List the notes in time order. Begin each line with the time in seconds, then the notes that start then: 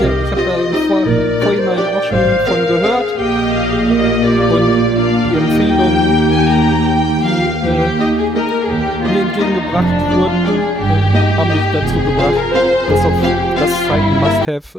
0.01 C2 C3 G4 D#5
0.36 C4 F4 G4 D#5
0.72 C4 D#4 G4 D#5
1.06 A#1 A#2 A#4 D5
1.41 D4 G4 D5
1.59 C5
1.77 D4 G4 D5 G5
2.12 G#1 G#2 C5 F5
2.46 C4 G#4 A#4 F5
2.83 C4 G#4 F5
3.17 A#1 A#2 A#3 G4 D#5 G5
3.52 F5
3.72 G#4
3.89 A#3 G4 A#4 D#5
4.24 A#3 F4 G4 D5
4.58 D5
4.78 F4
4.96 A#3 D4 F4 D5 F5
5.34 D#2 A#3 D#4 G4 D#5 G5
5.72 G5
6.32 G#5
6.50 A#5
6.88 G5
7.27 F5
7.63 D#2 G4
7.99 A#3 D#4 G4 D#5
8.18 G#4
8.35 A#3 D#4 G4 A#4 D#5
8.63 G#4
8.69 D#2 G4
9.03 A#3 D#4 F4 G4 D#5
9.40 A#3 D#4 G4 D#5
9.75 F1 F2 D4
10.09 G#3 D4 G#4 D5
10.28 F4
10.46 G#3 D4 G#4 D5
10.80 G1 G2 G4
11.14 A#3 D#4 G4 D#5
11.50 A#3 D#4 G4 D#5
11.83 F1 F2 G#4
12.18 C4 F4 C5 F5
12.36 A#4
12.54 C4 F4 C5 F5
12.88 F1 F2 G#4
13.21 C4 F4 G4 C5 F5
13.56 C4 F4 C5 F5
13.90 G1 G2 E4
14.23 A#3 E4 A#4 E5
14.41 G4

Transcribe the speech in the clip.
ich habe da im Vor Vorhinein auch schon von gehört. Und die Empfehlungen, die äh, mir entgegengebracht wurden, äh, haben mich dazu gebracht, dass, auf, dass es halt ein Must-Have